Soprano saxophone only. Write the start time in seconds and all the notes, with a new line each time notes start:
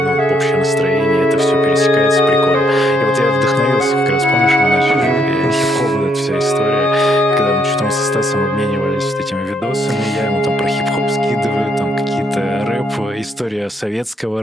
Already playing: F#5
0.19 E5
1.38 D#5
2.55 C5
3.80 F#5
5.03 E5
6.32 D#5
7.81 C5
9.62 F5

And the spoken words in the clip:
ну, общее настроение, это все пересекается прикольно. И вот я вдохновился, как раз помнишь, мы начали uh-huh. хип-хоп, вот эта вся история, когда мы что-то мы со Стасом обменивались вот этими видосами, я ему там про хип-хоп скидываю, там какие-то рэп, история советского